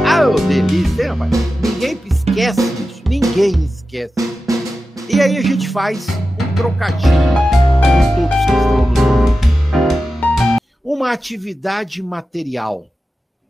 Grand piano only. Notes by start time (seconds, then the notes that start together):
Already playing: D#3 G#3 C4 F#4 F#5
7.03 D#3 C4 C#4 F4
7.36 G#5
7.53 F5
7.83 D#3 C4 C#4 F4 G5
8.01 F5
8.31 G5
8.47 D3 G#3 C4 G4
8.96 D3 G#3 C4 G4
9.73 D#3 G3 C4 F4
10.23 A#5
10.40 G5